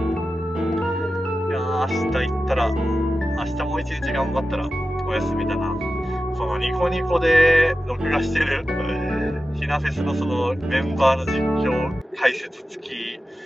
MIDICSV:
0, 0, Header, 1, 4, 480
1, 0, Start_track
1, 0, Key_signature, 2, "minor"
1, 0, Tempo, 655022
1, 574, Time_signature, 4, 2, 24, 8
1, 8805, End_track
2, 0, Start_track
2, 0, Title_t, "Tonewheel organ"
2, 0, Program_c, 0, 16
2, 0, Note_on_c, 0, 66, 83
2, 121, Note_on_c, 0, 69, 90
2, 124, Note_off_c, 0, 66, 0
2, 599, Note_on_c, 0, 70, 93
2, 602, Note_off_c, 0, 69, 0
2, 915, Note_off_c, 0, 70, 0
2, 918, Note_on_c, 0, 69, 111
2, 1357, Note_off_c, 0, 69, 0
2, 1398, Note_on_c, 0, 66, 77
2, 1837, Note_off_c, 0, 66, 0
2, 1876, Note_on_c, 0, 64, 88
2, 2316, Note_off_c, 0, 64, 0
2, 2354, Note_on_c, 0, 62, 86
2, 2795, Note_off_c, 0, 62, 0
2, 2948, Note_on_c, 0, 61, 61
2, 2980, Note_off_c, 0, 61, 0
2, 2991, Note_on_c, 0, 62, 72
2, 3435, Note_off_c, 0, 62, 0
2, 3454, Note_on_c, 0, 66, 97
2, 3776, Note_on_c, 0, 64, 95
2, 3784, Note_off_c, 0, 66, 0
2, 4227, Note_off_c, 0, 64, 0
2, 4258, Note_on_c, 0, 66, 98
2, 5667, Note_off_c, 0, 66, 0
2, 6359, Note_on_c, 0, 66, 69
2, 6362, Note_on_c, 0, 54, 51
2, 6365, Note_on_c, 0, 59, 51
2, 6368, Note_on_c, 0, 62, 53
2, 6655, Note_off_c, 0, 62, 0
2, 6657, Note_off_c, 0, 66, 0
2, 6659, Note_off_c, 0, 54, 0
2, 6660, Note_off_c, 0, 59, 0
2, 6664, Note_on_c, 0, 62, 69
2, 6665, Note_on_c, 0, 57, 53
2, 6670, Note_on_c, 0, 50, 53
2, 6672, Note_on_c, 0, 59, 53
2, 6816, Note_off_c, 0, 62, 0
2, 6817, Note_off_c, 0, 57, 0
2, 6820, Note_off_c, 0, 50, 0
2, 6820, Note_off_c, 0, 59, 0
2, 8261, Note_on_c, 0, 57, 64
2, 8262, Note_on_c, 0, 69, 77
2, 8265, Note_on_c, 0, 62, 75
2, 8265, Note_on_c, 0, 66, 64
2, 8567, Note_off_c, 0, 57, 0
2, 8567, Note_off_c, 0, 69, 0
2, 8569, Note_off_c, 0, 62, 0
2, 8569, Note_off_c, 0, 66, 0
2, 8580, Note_on_c, 0, 66, 97
2, 8585, Note_on_c, 0, 54, 75
2, 8586, Note_on_c, 0, 59, 75
2, 8587, Note_on_c, 0, 62, 72
2, 8675, Note_off_c, 0, 66, 0
2, 8678, Note_off_c, 0, 54, 0
2, 8679, Note_off_c, 0, 59, 0
2, 8679, Note_off_c, 0, 62, 0
2, 8805, End_track
3, 0, Start_track
3, 0, Title_t, "Hollow-body jazz guitar"
3, 0, Program_c, 1, 26
3, 0, Note_on_c, 1, 54, 62
3, 0, Note_on_c, 1, 58, 53
3, 0, Note_on_c, 1, 64, 63
3, 0, Note_on_c, 1, 69, 69
3, 77, Note_off_c, 1, 54, 0
3, 78, Note_off_c, 1, 58, 0
3, 78, Note_off_c, 1, 69, 0
3, 79, Note_off_c, 1, 64, 0
3, 404, Note_on_c, 1, 58, 61
3, 407, Note_on_c, 1, 54, 58
3, 412, Note_on_c, 1, 64, 70
3, 414, Note_on_c, 1, 69, 63
3, 554, Note_off_c, 1, 58, 0
3, 555, Note_off_c, 1, 54, 0
3, 558, Note_off_c, 1, 64, 0
3, 559, Note_off_c, 1, 69, 0
3, 1375, Note_on_c, 1, 54, 59
3, 1383, Note_on_c, 1, 58, 73
3, 1383, Note_on_c, 1, 69, 69
3, 1386, Note_on_c, 1, 64, 65
3, 1520, Note_off_c, 1, 54, 0
3, 1524, Note_off_c, 1, 58, 0
3, 1524, Note_off_c, 1, 69, 0
3, 1525, Note_off_c, 1, 64, 0
3, 2020, Note_on_c, 1, 54, 56
3, 2022, Note_on_c, 1, 58, 58
3, 2026, Note_on_c, 1, 64, 60
3, 2029, Note_on_c, 1, 69, 62
3, 2305, Note_off_c, 1, 54, 0
3, 2306, Note_off_c, 1, 58, 0
3, 2308, Note_off_c, 1, 64, 0
3, 2310, Note_off_c, 1, 69, 0
3, 2984, Note_on_c, 1, 54, 53
3, 2991, Note_on_c, 1, 57, 52
3, 2999, Note_on_c, 1, 62, 65
3, 3267, Note_off_c, 1, 54, 0
3, 3271, Note_off_c, 1, 57, 0
3, 3275, Note_off_c, 1, 62, 0
3, 3777, Note_on_c, 1, 57, 58
3, 3778, Note_on_c, 1, 54, 48
3, 3782, Note_on_c, 1, 62, 57
3, 4386, Note_off_c, 1, 54, 0
3, 4386, Note_off_c, 1, 57, 0
3, 4388, Note_off_c, 1, 62, 0
3, 5853, Note_on_c, 1, 54, 50
3, 5862, Note_on_c, 1, 58, 53
3, 5862, Note_on_c, 1, 64, 59
3, 5867, Note_on_c, 1, 69, 58
3, 6141, Note_off_c, 1, 54, 0
3, 6146, Note_off_c, 1, 58, 0
3, 6146, Note_off_c, 1, 64, 0
3, 6148, Note_off_c, 1, 69, 0
3, 7306, Note_on_c, 1, 54, 61
3, 7306, Note_on_c, 1, 57, 72
3, 7310, Note_on_c, 1, 62, 58
3, 7588, Note_off_c, 1, 54, 0
3, 7588, Note_off_c, 1, 57, 0
3, 7589, Note_off_c, 1, 62, 0
3, 7784, Note_on_c, 1, 54, 47
3, 7786, Note_on_c, 1, 57, 54
3, 7792, Note_on_c, 1, 62, 49
3, 8066, Note_off_c, 1, 54, 0
3, 8067, Note_off_c, 1, 57, 0
3, 8070, Note_off_c, 1, 62, 0
3, 8256, Note_on_c, 1, 54, 53
3, 8260, Note_on_c, 1, 57, 57
3, 8269, Note_on_c, 1, 62, 58
3, 8542, Note_off_c, 1, 54, 0
3, 8544, Note_off_c, 1, 57, 0
3, 8548, Note_off_c, 1, 62, 0
3, 8805, End_track
4, 0, Start_track
4, 0, Title_t, "Tonewheel organ"
4, 0, Program_c, 2, 16
4, 89, Note_on_c, 2, 40, 69
4, 543, Note_off_c, 2, 40, 0
4, 566, Note_on_c, 2, 42, 76
4, 1502, Note_off_c, 2, 42, 0
4, 1532, Note_on_c, 2, 37, 90
4, 2465, Note_off_c, 2, 37, 0
4, 2495, Note_on_c, 2, 35, 81
4, 3427, Note_off_c, 2, 35, 0
4, 3461, Note_on_c, 2, 30, 88
4, 4228, Note_off_c, 2, 30, 0
4, 4257, Note_on_c, 2, 36, 59
4, 4407, Note_off_c, 2, 36, 0
4, 4423, Note_on_c, 2, 35, 74
4, 5351, Note_off_c, 2, 35, 0
4, 5377, Note_on_c, 2, 30, 84
4, 6307, Note_off_c, 2, 30, 0
4, 6327, Note_on_c, 2, 35, 69
4, 6797, Note_off_c, 2, 35, 0
4, 6812, Note_on_c, 2, 38, 76
4, 7279, Note_off_c, 2, 38, 0
4, 7295, Note_on_c, 2, 42, 81
4, 7761, Note_off_c, 2, 42, 0
4, 7773, Note_on_c, 2, 40, 80
4, 8239, Note_off_c, 2, 40, 0
4, 8245, Note_on_c, 2, 38, 71
4, 8715, Note_off_c, 2, 38, 0
4, 8729, Note_on_c, 2, 33, 82
4, 8805, Note_off_c, 2, 33, 0
4, 8805, End_track
0, 0, End_of_file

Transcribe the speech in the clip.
うん。いや明日行ったら、明日もう一日頑張ったらお休みだな。そのニコニコで録画してる。ひなフェスのそのメンバーの実況解説付き